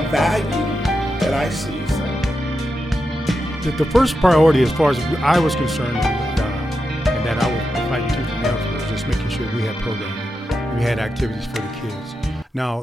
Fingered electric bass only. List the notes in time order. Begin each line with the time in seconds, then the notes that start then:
Already playing: A1
0.19 G#1
0.86 A#1
1.23 G1
1.90 C#2
2.25 C2
2.93 D2
3.29 C2
3.97 D#2
4.32 D2
5.02 D#2
5.36 D2
6.04 C#2
6.38 C2
7.07 D2
7.43 C2
8.11 A1
8.46 G#1
9.14 A#1
10.52 C2
12.24 D#2